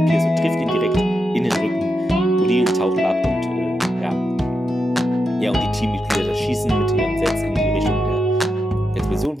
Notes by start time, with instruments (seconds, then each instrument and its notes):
Already playing: steel-string acoustic guitar E3 G#3 B3
0.08 clean electric guitar E4, steel-string acoustic guitar G#4
0.37 steel-string acoustic guitar G#3
0.66 steel-string acoustic guitar D#4, clean electric guitar F#4
0.94 steel-string acoustic guitar F#3, clean electric guitar G#4, kick
1.52 steel-string acoustic guitar C#4, clean electric guitar E4, clap
1.81 steel-string acoustic guitar C#4
2.10 steel-string acoustic guitar F#3, clean electric guitar F#4, kick
2.38 steel-string acoustic guitar A4
2.67 steel-string acoustic guitar C#4, clap
2.96 steel-string acoustic guitar E4, clean electric guitar E4
3.24 steel-string acoustic guitar B2, kick
3.82 steel-string acoustic guitar F#3, clap
4.11 steel-string acoustic guitar B3
4.39 steel-string acoustic guitar B2, kick
4.68 steel-string acoustic guitar A4
4.96 steel-string acoustic guitar F#3, clap
5.26 steel-string acoustic guitar E4
5.54 upright bass G#1, steel-string acoustic guitar G#2, clean electric guitar G#4, kick
6.11 steel-string acoustic guitar G#3, clean electric guitar G#4, clap
6.40 upright bass G#1
6.69 steel-string acoustic guitar G#2, clean electric guitar F#4, kick
6.98 upright bass G#1, clean electric guitar E4
7.27 steel-string acoustic guitar G#3, clap
7.55 upright bass G#1, steel-string acoustic guitar G#2, clean electric guitar D#4, kick
7.84 steel-string acoustic guitar G#2, clean electric guitar F#4
8.42 steel-string acoustic guitar F#3, clap
8.71 upright bass G#1
8.99 upright bass G#1, steel-string acoustic guitar G#2, kick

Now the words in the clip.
Pierce und trifft ihn direkt in den Rücken. Odil taucht ab und äh, ja, ja, und die Teammitglieder das schießen mit ihren Sets in die Richtung der Explosion,